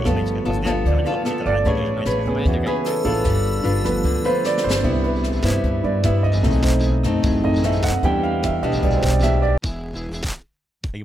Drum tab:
HH |x--x--x--x--x--x--x--x--|x--x--x--x--x--x--x--x--|x--x--x--x--x--x--------|x--x--x--x--x--x--x--x--|
SD |r--------r--------r-----|------r-----------r-----|r--------r--------o-o-o-|------r-----------r-----|
BD |o--------o--o--------o--|o--------o--o--------o--|o--------o--o-----------|o--------o--o--------o--|

HH |x--x--x--x--x--x--x--x--|x--x--x--x--x--x--x--x--|
SD |r--------r--------r-----|------r-----------r-----|
BD |o--------o--o--------o--|o--------o--o--------o--|